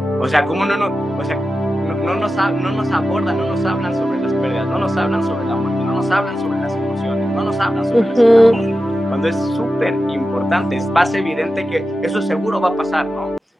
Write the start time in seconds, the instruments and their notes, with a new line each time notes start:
Already playing: analog synth pad G2 C3 G3 C4 A4
0.00 analog synth pad D4
0.74 analog synth pad E4
11.73 sub bass G1
12.50 analog synth pad A4
13.34 analog synth pad A#4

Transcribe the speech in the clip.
O sea, ¿cómo no, no, o sea, no, no, nos, no nos abordan, no nos hablan sobre las pérdidas, no nos hablan sobre la muerte, no nos hablan sobre las emociones, no nos hablan sobre las cuando es súper importante, es más evidente que eso seguro va a pasar, ¿no?